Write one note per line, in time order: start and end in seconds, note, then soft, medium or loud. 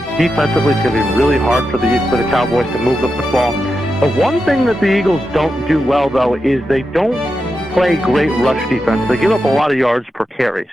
0.07 0.89 A1 medium
0.07 0.89 A2 medium
0.07 0.89 E3 medium
0.07 0.89 C#4 medium
0.07 0.15 E4 medium
0.07 0.35 E5 medium
0.36 0.93 G4 medium
0.36 0.94 G5 medium
0.92 1.79 D2 medium
0.92 1.79 F#3 medium
0.92 1.79 D4 medium
0.92 1.50 A4 medium
0.92 1.49 A5 medium
1.49 1.57 D5 medium
1.49 1.58 D6 medium
1.78 2.64 E1 medium
1.78 2.63 E2 medium
1.78 2.64 G3 medium
1.78 2.64 C#4 medium
1.78 2.07 F#4 medium
1.78 2.07 F#5 medium
2.07 2.64 G4 medium
2.07 2.66 G5 medium
2.65 3.50 D2 medium
2.65 3.52 F#3 medium
2.65 3.50 D4 medium
2.65 3.21 A4 medium
2.65 3.22 A5 medium
3.22 3.30 D5 medium
3.22 3.52 D6 medium
3.51 4.40 G1 medium
3.51 4.41 G2 medium
3.51 4.40 G3 soft
3.51 4.41 B3 medium
3.51 3.80 D4 medium
3.51 3.81 D5 medium
3.79 4.40 E4 medium
3.79 4.40 E5 medium
4.39 5.31 A1 soft
4.39 5.30 A2 soft
4.39 5.29 G3 soft
4.39 5.29 C#4 soft
4.39 4.70 F#4 soft
4.39 4.70 F#5 medium
4.70 5.29 E4 soft
4.70 4.78 E5 soft
4.79 4.87 F#5 soft
4.86 4.95 E5 soft
4.95 5.04 F#5 soft
5.03 5.30 E5 medium
5.29 6.87 D2 soft
5.29 6.88 D3 soft
5.29 6.14 F#3 soft
5.29 6.19 D4 soft
5.29 6.15 D4 soft
5.29 6.19 D5 soft
6.21 6.29 A3 soft
6.51 6.81 G3 soft
6.81 7.11 F#3 soft
7.10 7.88 D2 medium
7.10 7.25 D3 soft
7.10 7.17 D3 medium
7.10 7.25 A3 soft
7.10 7.25 D4 medium
7.10 7.25 D5 medium
7.25 7.40 F#3 soft
7.25 7.41 D4 soft
7.25 7.41 F#4 medium
7.25 7.41 F#5 medium
7.40 7.55 D3 soft
7.40 7.55 E3 soft
7.40 7.55 A3 soft
7.40 7.55 E4 medium
7.40 7.55 E5 medium
7.55 7.70 F#3 soft
7.55 7.69 G3 medium
7.55 7.70 D4 soft
7.55 7.70 G4 medium
7.55 7.70 G5 medium
7.70 7.83 D3 soft
7.70 7.84 F#3 medium
7.70 7.83 A3 soft
7.70 7.84 F#4 medium
7.70 7.75 F#5 medium
7.84 7.99 F#3 soft
7.84 7.99 G3 medium
7.84 7.99 D4 soft
7.84 8.00 G4 medium
7.84 7.99 G5 medium
7.98 8.75 D2 medium
7.98 8.14 D3 soft
7.98 8.13 F#3 medium
7.98 8.14 A3 soft
7.98 8.14 F#4 medium
7.98 8.05 F#5 medium
8.13 8.28 F#3 soft
8.13 8.19 G3 medium
8.13 8.28 D4 soft
8.13 8.28 G4 medium
8.13 8.20 G5 medium
8.27 8.41 D3 soft
8.27 8.41 A3 soft
8.27 8.34 B3 medium
8.27 8.43 B4 medium
8.27 8.42 B5 medium
8.41 8.56 F#3 soft
8.41 8.56 A3 medium
8.41 8.56 D4 soft
8.41 8.57 A4 medium
8.41 8.49 A5 medium
8.55 8.71 D3 soft
8.55 8.71 A3 soft
8.55 8.86 B3 medium
8.55 8.87 B4 medium
8.55 8.66 B5 medium
8.71 8.86 F#3 soft
8.71 8.86 D4 soft
8.85 9.60 A1 medium
8.85 8.99 A3 soft
8.85 9.42 A3 medium
8.85 8.99 C#4 medium
8.85 9.43 A4 medium
8.85 9.43 A5 medium
9.00 9.14 G3 soft
9.00 9.14 E4 soft
9.14 9.29 A3 soft
9.14 9.29 C#4 soft
9.28 9.43 G3 soft
9.28 9.43 E4 soft
9.43 9.58 G3 medium
9.43 9.56 A3 soft
9.43 9.56 C#4 soft
9.43 9.58 G4 medium
9.43 9.58 G5 medium